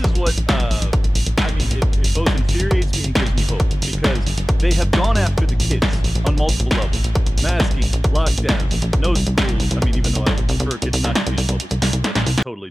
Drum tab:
HH |xxoxxxoxxxoxxxox|xxoxxxoxxxoxxxox|xxoxxxoxxxoxxxox|xxoxxxoxxxoxxxox|
SD |----o-------o---|----o-------o---|----o-------o---|----o-------o---|
BD |o---o---o---o---|o---o---o---o---|o---o---o---o---|o---o---o---o---|

HH |xxoxxxoxxxoxxxox|xxoxxxoxxxoxxxox|xxoxxxoxxxoxxxox|
SD |----o-------o---|----o-------o---|---oo-----o-oo-o|
BD |o---o---o---o---|o---o---o---o---|----------------|